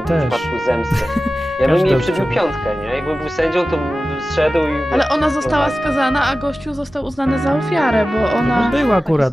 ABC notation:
X:1
M:7/8
L:1/16
Q:1/4=116
K:Ebm
V:1 name="Trumpet"
A2 B6 d6 | c2 B2 A4 G4 F2- | F2 A4 B2 d2 e2 d2 | e8- e2 z4 |
G2 A2 B2 G4- G F A2 |]
V:2 name="Grand piano"
[E,A,DG]12- [E,A,DG]2 | [E,A,DG]12- [E,A,DG]2 | [E,A,DG]12- [E,A,DG]2 | [E,A,DG]12- [E,A,DG]2 |
[E,A,DG]4 [E,A,DG]4 [E,A,DE]4 z2 |]
V:3 name="Fingered electric bass" clef=bass
E,,2 z E,, z E,, D,,6 D,, z | A,,,2 z A,,, z A,,, G,,,6 G,,, z | E,,2 z E,, z E,, D,,6 D,, z | A,,,2 z A,,, z A,,, G,,,6 G,,, z |
E,,2 E,2 z E,, z D,, z B,,,4- B,,, |]